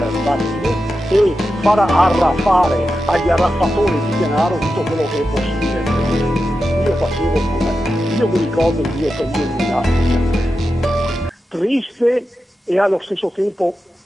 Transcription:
Already playing: A1 E3 A3 C4 E4
0.14 A3 C4 E4, high conga
0.39 E3 A3 C4 E4, high bongo, high conga, short guiro
0.64 A1 E4, high conga, low conga, short guiro, claves
0.88 muted nylon-string guitar stroke, high bongo, high conga, long guiro
1.14 A4, high conga
1.26 A1
1.38 E3 A3 C4 E4, high bongo, low bongo, high conga, short guiro
1.63 A3 C4 E4, high conga, short guiro, claves
1.88 E1 B2 D3 G#3 B3 D4 E4, high bongo, high conga, long guiro
2.13 D3 G#3 B3 E4 B4, high bongo, high conga
2.38 D3 G#3 B3 E4, high bongo, high conga, short guiro, claves
2.63 E1 D5, short guiro
2.87 muted nylon-string guitar stroke, high bongo, high conga, long guiro
3.13 G#4, high bongo, high conga
3.25 E1
3.37 D3 G#3 B3 E4 B4, high bongo, low bongo, high conga, short guiro, claves
3.62 D3 G#3 B3 E4, high bongo, high conga, short guiro
3.87 A1 E3 A3 C4 E4, high bongo, high conga, long guiro, claves
4.11 A3 C4 E4, high conga
4.36 E3 A3 C4 E4, high bongo, high conga, short guiro
4.62 A1 E4, high conga, low conga, short guiro, claves
4.86 muted nylon-string guitar stroke, high bongo, high conga, low conga, long guiro
5.11 A4, high conga
5.23 A1
5.36 E3 A3 C4 E4, high bongo, low bongo, high conga, short guiro
5.61 A3 C4 E4, high conga, short guiro, claves
5.86 E1 B2 D3 G#3 B3 D4 E4, high bongo, high conga, long guiro
6.11 D3 G#3 B3 E4 B4, high bongo, high conga
6.36 D3 G#3 B3 E4, high bongo, high conga, short guiro, claves
6.61 E1 D5, short guiro
6.86 muted nylon-string guitar stroke, high bongo, high conga, long guiro
7.11 G#4, high conga
7.23 E1
7.35 D3 G#3 B3 E4 B4, high conga, short guiro, claves
7.60 D3 G#3 B3 E4, low bongo, high conga, short guiro
7.85 A1 E3 A3 C4 E4, high bongo, high conga, long guiro, claves
8.11 A3 C4 E4, high conga
8.35 E3 A3 C4 E4, high bongo, high conga, short guiro
8.60 A1, high conga, low conga, short guiro, claves
8.85 muted nylon-string guitar stroke, high bongo, high conga, low conga, long guiro
9.10 E5, high conga
9.22 A1
9.34 E3 A3 C4 E4 G#5, high bongo, low bongo, high conga, short guiro
9.59 A3 C4 E4 F5, high conga, short guiro, claves
9.84 E1 B2 D3 G#3 B3 E4 E5, high bongo, high conga, long guiro
10.09 D3 G#3 B3 E4, high bongo, high conga
10.33 D3 G#3 B3 E4, high bongo, high conga, short guiro, claves
10.58 E1, high bongo, high conga, short guiro
10.83 D5, muted nylon-string guitar stroke, high bongo, high conga, long guiro
11.08 F4, high bongo, high conga
11.21 E1

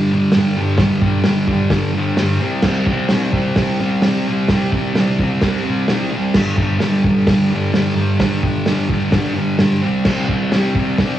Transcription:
Already playing: G2 D3 G3
0.11 D3 G3
0.16 G2
0.32 G2, snare, open hi-hat
0.37 D3 G3
0.56 G3
0.61 D3
0.78 G2 D3, kick, snare, open hi-hat
0.84 G3
1.02 G3, kick
1.06 D3
1.24 G2 D3, snare, open hi-hat
1.29 G3
1.47 G3, kick
1.52 D3
1.70 G2 D3, kick, snare, open hi-hat
1.75 G3
1.93 D3 G3
1.98 G2
2.17 G2 D3, snare, open hi-hat
2.22 G3
2.40 G3 C4
2.45 C3
2.62 C3 G3, kick, snare, crash
2.68 C4
2.87 C4, kick
2.92 G3
3.09 C3, snare, open hi-hat
3.13 G3 C4
3.32 C4, kick
3.38 G3
3.56 C3 G3, kick, snare, open hi-hat
3.62 C4
3.80 G3 C4
3.85 C3
4.02 C3 G3, snare, open hi-hat
4.07 C4
4.27 C4
4.32 G3
4.48 C3, kick, snare, open hi-hat
4.53 G3 C4
4.72 C4, kick
4.77 G3
4.94 C3 G3, snare, open hi-hat
5.00 C4
5.19 C4, kick
5.24 G3
5.41 C3, kick, snare, open hi-hat
5.46 G3 C4
5.64 G3 C4
5.70 C3
5.88 C3 G3, snare, open hi-hat
5.94 C4
6.11 C4
6.17 G3
6.34 G2 D3, kick, snare, crash
6.39 G3
6.57 G3, kick
6.62 D3
6.80 G2 D3, snare, open hi-hat
6.85 G3
7.04 G3, kick
7.09 D3
7.27 G2, kick, snare, open hi-hat
7.31 D3 G3
7.51 D3 G3
7.55 G2
7.73 G2 D3, snare, open hi-hat
7.77 G3
7.96 G3
8.01 D3
8.20 G2 D3, kick, snare, open hi-hat
8.26 G3
8.43 G3, kick
8.49 D3
8.66 G2 D3, snare, open hi-hat
8.71 G3
8.90 G3, kick
8.94 D3
9.11 G2 D3, kick, snare, open hi-hat
9.17 G3
9.34 D3 G3
9.39 G2
9.58 G2 D3, snare, open hi-hat
9.64 G3
9.82 G3 C4
9.87 C3
10.05 C3 G3, kick, snare, crash
10.10 C4
10.29 C4, kick
10.34 G3
10.52 C3 G3, snare, open hi-hat
10.57 C4
10.74 C4, kick
10.80 G3
10.98 C3 G3, kick, snare, open hi-hat
11.04 C4

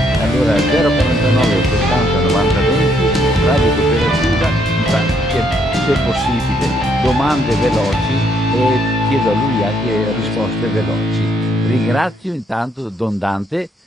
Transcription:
Already playing: C2 C3 G3 C4 E5
0.12 D2 D3 A3 D4, kick, open hi-hat
0.35 D2
0.56 D2 C5, snare, open hi-hat
0.69 D5
0.78 D2 D3 A3 D4
0.98 A1 A2 E3 A3 C5, kick, open hi-hat
1.20 A1
1.39 A1 E5, open hi-hat
1.44 snare
1.51 C5
1.62 F1 F2 C3 F3, kick, crash
1.82 F1 A4
2.05 F1
2.27 F1 F2 C3 F3, snare, open hi-hat
2.48 C2 C3 G3 C4, kick
2.70 C2, open hi-hat
2.92 C2
3.13 C2 C3 G3 C4, snare, open hi-hat
3.35 E2 C3 G3 C4, kick
3.57 D2 D3 A3 D4, kick, open hi-hat
3.78 D2
3.97 E1 E2 B4
4.01 B2 E3, high tom
4.09 D5
4.13 snare
4.22 G#1, mid tom
4.33 floor tom
4.42 A1 A2 E3 A3 C5, kick, closed hi-hat
4.65 A1, closed hi-hat
4.86 A1 E5, snare, closed hi-hat
4.96 C5
5.08 F1 F2 C3 F3, kick, closed hi-hat
5.29 F1 F5, closed hi-hat
5.52 F1 E5, kick, closed hi-hat
5.73 B1 F5, snare, closed hi-hat
5.95 C2 C3 G3 C4 E5, kick, closed hi-hat
6.16 C2 A5, closed hi-hat
6.39 C2, closed hi-hat
6.60 C2, snare, closed hi-hat
6.81 C2 C3 G3 C4 G5, closed hi-hat
7.05 D2 D3 A3 D4 A5, kick, snare
7.26 D2, snare
7.48 G#1, snare
7.61 snare
7.72 snare
7.83 snare
7.91 A1 A2 E3 A5, kick, crash
7.95 A3

